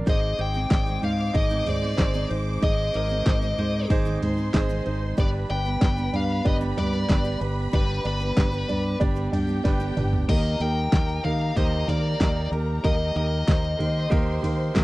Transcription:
0.06 G#1 G#2 G#3 C4 D#4 G#4 C5 D#5 D6, kick, ride
0.38 G#1 D#4 G#4 C5 G5, ride
0.54 G#3 C4 D#4 G#4
0.70 G#1 D#4 G#4 D5, kick, snare, clap, ride
0.86 G#3 C4 D#4 G#4, ride
1.02 G#2 D#4 G#4 C5 F5, floor tom, ride
1.33 G#1 D#4 G#4 D#5, kick, ride
1.50 G#2 D#3 G#3 C4 D#4 G#4
1.65 G#2 D#4 G#4 C5 D5, floor tom, ride
1.82 G#3 C4 D#4 G#4
1.97 G#1 D#4 G#4 C5, kick, snare, clap, ride
2.13 G#2 D#3 G#3 C4 D#4 G#4
2.29 G#1 D#4 G#4 C5, ride
2.61 G#1 G#2 G#3 C4 D#4 G#4 D#5, kick, ride
2.94 G#1 D#4 G#4 A#4 D#5, ride
3.09 G#3 C4 D#4 G#4
3.26 G#1 D#4 G#4 C5, kick, snare, clap, ride
3.41 G#3 C4 D#4 G#4, ride
3.58 G#2 D#4 G#4 C5, floor tom, ride
3.90 G#1 D#4 G#4 C5, kick, ride
4.05 G#2 D#3 G#3 C4 D#4 G#4
4.22 G#2 D#4 G#4 C5 C6, floor tom, ride
4.37 G#3 C4 D#4 G#4
4.54 G#1 D#4 G#4 C5, kick, snare, clap, ride
4.69 G#2 D#3 G#3 C4 D#4 G#4
4.86 G#1 D#4 G#4 C5, ride
5.17 G1 G2 G3 B3 D4 G4 B4 D5 B5, kick, ride
5.50 G1 D4 G4 B4 G5, ride
5.65 G3 B3 D4 G4
5.81 G1 D4 G4 B4, kick, snare, clap, ride
5.97 G3 B3 D4 G4, ride
6.13 G2 D4 G4 B4 F5, floor tom, ride
6.45 G1 D4 G4 B4 D#5, kick, ride
6.61 G2 D3 G3 B3 D4 G4
6.77 G2 D4 G4 B4 D5, floor tom, ride
6.92 G3 B3 D4 G4
7.09 G1 D4 G4 B4, kick, snare, clap, ride
7.24 G2 D3 G3 B3 D4 G4
7.41 G1 D4 G4 B4, ride
7.72 G1 G2 G3 B3 D4 G4 B4 D5, kick, ride
8.04 G1 D4 G4 B4 D5, ride
8.20 G3 B3 D4 G4, ride
8.36 G1 D4 G4 B4, kick, snare, clap, ride
8.52 G3 B3 D4 G4, ride
8.68 G2 D4 G4 D5, floor tom, ride
9.00 G1 D4 G4 D5, kick, ride
9.15 G2 D3 G3 B3 D4 G4
9.32 G2 D4 G4 D5 G5, floor tom, ride
9.47 G3 B3 D4 G4
9.64 G1 D4 G4 B4, kick, snare, ride
9.80 G2 D3 G3 B3 D4 G4
9.97 G1 D4 G4 B4, mid tom, ride
10.13 floor tom
10.29 D#2 D#3 A#3 D#4 G4 A#4 D#5 A#5, kick, crash, ride
10.60 D#2 A#3 D#4 G4 A#4 G5, ride
10.92 D#2 A#3 D#4 G4 A#4, kick, snare, clap, ride
11.09 ride
11.24 D#3 A#3 D#4 G4 A#4 F5, floor tom, ride
11.56 D#2 A#3 D#4 G4 C5 D#5, kick, ride
11.88 D#3 A#3 D#4 G4 A#4 D5, floor tom, ride
12.20 D#2 A#3 D#4 G4 A#4, kick, snare, clap, ride
12.52 D#2 A#3 D#4 G4 A#4, ride
12.84 D#2 D#3 A#3 D#4 G4 A#4 D#5, kick, ride
13.15 D#2 A#3 D#4 G4 A#4 D#5, ride
13.47 D#2 A#3 D#4 G4 C5, kick, snare, clap, ride
13.65 ride
13.79 D#3 A#3 D#4 G4 A#4 C5 C6, floor tom, ride
14.10 D#2 A#3 D#4 G4 A#4, kick, ride
14.42 D#3 A#3 D#4 G4 A#4, floor tom, ride
14.74 D#2 A#3 D#4 G4 A#4, kick, snare, clap, ride

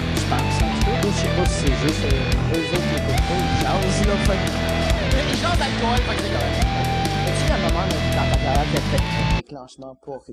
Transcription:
Already playing: E1 E2 B2 E3
0.16 G1 G2 D3 G3, snare, ride
0.39 A5, ride
0.50 snare
0.60 D2 D3 A3 D4 G5, kick, ride
0.72 B5
0.81 E1 E2 B2 E3 G5, kick, ride
0.95 E5
1.02 A5, snare, ride
1.18 E5
1.24 D5, ride
1.37 G5
1.45 D5, kick, ride
1.59 B4
1.66 D2 D3 A3 D4, kick, ride
1.71 E5
1.82 B4
1.88 G1 G2 D3 G3 B4, snare, ride
2.10 E1 E2 B2 E3, kick, ride
2.31 E1 E2 B2, kick, ride
2.54 B4, ride
2.73 D2 D3 A3 D4 D5, snare, ride
2.96 E1 E2 B2 E5, ride
3.08 snare
3.16 E1 E2 B2 E3 G5, kick, crash
3.39 ride
3.58 G1 G2 D3 G3, snare, ride
3.82 E5, ride
4.03 D2 D3 A3 D4 D5, kick, ride
4.24 E1 E2 B2 E3 E5, kick, ride
4.47 snare, ride
4.69 ride
4.80 snare
4.90 kick, ride
5.10 D2 D3 A3 D4, kick, ride
5.31 G1 G2 D3 G3, snare, ride
5.52 A1 A2 E3 A3, kick, crash
5.96 E1 E2 B2 E3 B4, kick, ride
6.19 D5, snare, ride
6.40 E5, ride
6.52 snare
6.60 E1 E2 B2 E3 G5, kick, ride
6.84 ride
7.04 G1 G2 D3 G3, snare, ride
7.27 E5, ride
7.38 snare
7.47 D2 D3 A3 D4 D5, kick, ride
7.69 E1 E2 B2 E3 E5, kick, ride
7.90 snare, ride
8.12 ride
8.34 kick, ride
8.55 D2 D3 A3 D4, kick, ride
8.76 G1 G2 D3 G3 B5, snare, ride
8.98 A1 A2 E3 A3 A5, kick, ride
9.10 snare
9.19 high tom
9.31 kick

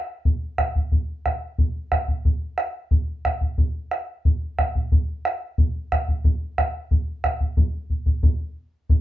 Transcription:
0.25 bombo low
0.58 bombo rim, bombo low
0.76 bombo low
0.92 bombo low
1.26 bombo rim, bombo low
1.58 bombo low
1.92 bombo rim, bombo low
2.08 bombo low
2.25 bombo low
2.58 bombo rim
2.91 bombo low
3.25 bombo rim, bombo low
3.41 bombo low
3.58 bombo low
3.91 bombo rim
4.25 bombo low
4.59 bombo rim, bombo low
4.75 bombo low
4.92 bombo low
5.25 bombo rim
5.58 bombo low
5.92 bombo rim, bombo low
6.08 bombo low
6.24 bombo low
6.58 bombo rim, bombo low
6.91 bombo low
7.24 bombo rim, bombo low
7.40 bombo low
7.57 bombo low
7.90 bombo low
8.06 bombo low
8.23 bombo low
8.90 bombo low

